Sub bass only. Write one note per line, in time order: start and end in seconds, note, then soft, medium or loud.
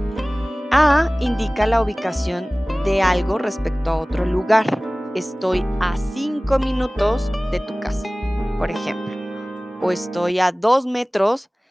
0.17 0.45 A1 loud
0.72 1.26 B1 medium
1.24 1.52 G1 medium
1.60 1.87 A1 loud
2.15 2.28 C2 medium
2.51 2.63 B1 loud
2.67 2.95 G1 medium
3.03 3.31 A1 loud
3.58 3.98 G1 medium
4.10 4.38 A1 loud
5.53 6.08 F1 loud
6.43 6.84 G1 loud
6.96 7.33 G#1 medium
7.31 7.59 F1 medium
7.86 7.99 G1 medium
8.22 8.40 A#1 medium
8.39 8.66 D#1 medium